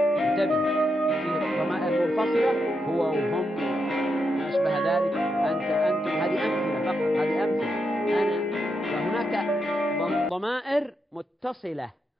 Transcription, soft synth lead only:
0.00 0.19 D5 loud
0.18 0.49 F5 loud
0.50 1.44 D#5 loud
1.42 2.06 C5 loud
2.04 2.65 A#4 medium
2.67 3.86 G#4 medium
4.53 5.17 C#5 loud
5.15 5.45 F5 loud
5.46 6.39 D#5 loud
6.38 6.99 C5 loud
7.00 7.63 A#4 loud
7.62 8.84 G#4 medium
9.48 10.11 D5 loud
10.10 10.29 F5 loud

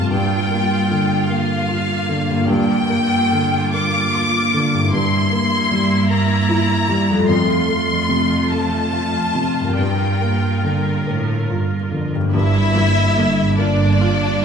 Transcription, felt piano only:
0.00 0.14 C3 soft
0.00 0.14 C4 soft
0.00 0.14 F4 soft
0.11 2.44 G2 soft
0.51 1.15 A#3 soft
0.91 1.54 D3 soft
1.30 1.93 A#3 soft
1.69 2.32 F4 soft
2.09 2.49 D3 soft
2.48 4.88 G2 soft
2.89 3.57 A#3 soft
3.32 3.98 D3 soft
3.73 4.37 A#3 soft
4.15 4.77 F4 soft
4.54 4.93 D3 soft
4.93 7.25 G2 soft
5.32 5.95 A#3 soft
5.71 6.34 G3 soft
6.10 6.73 A#3 soft
6.49 7.13 E4 soft
6.89 7.29 G3 soft
7.29 9.74 F2 soft
7.68 8.34 A3 soft
8.09 8.76 C3 soft
8.52 9.18 A3 soft
8.93 9.61 F4 soft
9.35 9.77 C3 soft
9.79 12.31 G2 soft
10.21 10.89 A#3 soft
10.64 11.32 D3 soft
11.07 11.75 A#4 soft
11.50 12.18 F4 soft
11.92 12.34 D3 soft
12.34 14.45 G2 soft
12.76 13.42 A#3 soft
13.17 13.83 D3 soft
13.58 14.26 A#3 soft
14.01 14.45 F4 soft

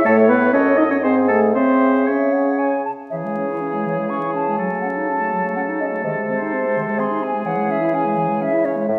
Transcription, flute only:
0.06 0.55 C#5 medium
0.53 1.03 A4 medium
1.03 1.56 G#4 medium
1.55 2.03 E5 medium
2.07 2.34 E5 medium
2.33 2.60 F#5 medium
2.59 2.85 G#5 medium
2.85 2.91 A5 medium
3.10 3.16 E5 medium
3.37 4.11 C#5 medium
4.09 4.34 C#6 medium
4.35 4.60 A5 medium
4.59 4.81 G#5 soft
4.81 4.87 F#5 medium
5.07 5.55 A5 medium
5.56 5.62 F#5 medium
5.80 5.86 D#5 medium
6.05 6.11 D#5 medium
6.29 7.01 C5 medium
6.99 7.25 C6 medium
7.23 7.48 G#5 medium
7.46 7.72 F#5 medium
7.71 7.96 E5 medium
7.95 8.44 G#5 medium
8.42 8.67 E5 medium
8.65 8.89 C#5 medium
8.90 8.98 E5 medium

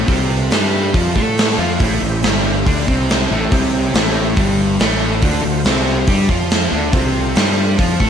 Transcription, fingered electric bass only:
0.08 0.48 C2 medium
0.51 0.91 G2 medium
0.94 1.14 F2 medium
1.16 1.55 A2 medium
1.58 1.78 F2 medium
1.80 2.00 A1 medium
2.02 2.21 A1 medium
2.24 2.63 G1 loud
2.67 2.86 D2 medium
2.88 3.27 C2 medium
3.31 3.50 A1 medium
3.52 3.91 C2 medium
3.94 4.34 A1 medium
4.37 4.77 G1 loud
4.80 5.20 A1 medium
5.23 5.42 D2 loud
5.44 5.64 D2 medium
5.65 6.05 C2 loud
6.08 6.28 G2 medium
6.29 6.69 F2 medium
6.72 6.92 D2 medium
6.93 7.33 C2 loud
7.36 7.76 G2 medium
7.79 7.99 F2 medium
8.01 8.09 A2 loud

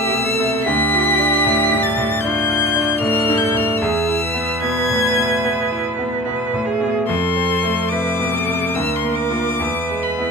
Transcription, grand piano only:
0.00 0.62 C2 medium
0.00 0.10 B2 soft
0.00 0.39 C3 medium
0.00 0.69 A3 medium
0.00 0.68 E4 medium
0.10 0.39 B2 medium
0.39 0.66 C3 medium
0.66 2.20 D2 medium
0.94 1.35 F4 medium
1.19 1.61 D4 medium
1.46 1.88 A2 medium
1.71 1.98 G2 medium
1.97 2.40 A2 medium
2.24 2.66 D4 medium
2.49 2.92 F4 medium
2.76 3.18 D4 medium
3.01 3.44 A2 medium
3.29 3.55 G2 medium
3.54 3.82 A2 medium
3.81 5.40 E2 medium
4.08 4.52 E4 medium
4.34 4.79 B3 medium
4.62 5.06 B2 medium
4.90 5.17 A2 soft
5.18 5.61 B2 medium
5.45 5.88 B3 medium
5.71 6.15 E4 medium
5.99 6.42 B3 medium
6.26 6.69 B2 medium
6.53 6.80 A2 medium
6.80 7.08 B2 medium
7.09 8.72 F2 medium
7.36 7.80 C4 medium
7.64 8.08 A3 medium
7.92 8.36 C3 medium
8.19 8.47 B2 medium
8.48 8.76 C3 medium
8.76 9.58 D2 medium
9.03 9.29 A#3 medium
9.30 9.57 A#3 medium
9.30 9.57 F4 medium
9.60 10.31 E2 medium
9.90 10.31 G#3 medium
10.18 10.31 B3 soft
10.18 10.31 E4 medium

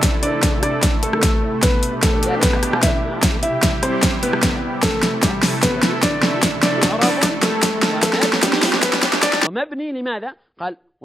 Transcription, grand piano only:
0.00 0.15 D4 medium
0.00 0.15 D5 medium
0.23 0.52 D4 medium
0.23 0.52 D5 medium
0.63 0.92 D4 medium
0.63 0.92 D5 medium
1.03 1.55 A3 medium
1.03 1.55 A4 medium
1.63 1.92 B3 medium
1.63 1.92 B4 loud
2.03 2.32 A3 medium
2.03 2.32 A4 medium
2.43 2.72 B3 medium
2.43 2.72 B4 medium
2.83 3.35 E4 medium
2.83 3.35 E5 medium
3.43 3.72 E4 medium
3.43 3.72 E5 medium
3.83 4.12 C4 medium
3.83 4.12 C5 medium
4.23 4.75 B3 medium
4.23 4.75 B4 medium
4.83 5.12 A3 medium
4.83 5.12 A4 medium
5.23 5.52 G3 medium
5.23 5.52 G4 medium
5.63 5.92 B3 medium
5.63 5.92 B4 medium
6.03 6.55 D4 medium
6.03 6.55 D5 medium
6.63 6.92 D4 medium
6.63 6.92 D5 medium
7.03 7.32 D4 medium
7.03 7.32 D5 medium
7.43 7.95 A3 medium
7.43 7.95 A4 medium
8.03 8.32 A3 medium
8.03 8.32 A4 loud
8.43 8.72 G3 medium
8.43 8.72 G4 medium
8.83 9.12 B3 medium
8.83 9.12 B4 medium
9.23 9.47 D4 medium
9.23 9.47 D5 loud

